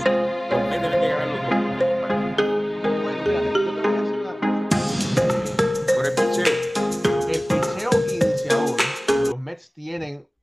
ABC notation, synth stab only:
X:1
M:4/4
L:1/16
Q:"Swing 16ths" 1/4=103
K:Fm
V:1 name="Synth stab"
[A,CFA] z2 [A,CFA] z6 [A,CFA] z3 [A,CFA] z | [A,CEA] z2 [A,CEA] z6 [A,CEA] z3 [A,CEA] z | [A,CFA] z2 [A,CFA] z6 [A,CFA] z3 [A,CFA] z | [B,DFA] z2 [B,DFA] z6 [B,DFA] z3 [B,DFA] z |]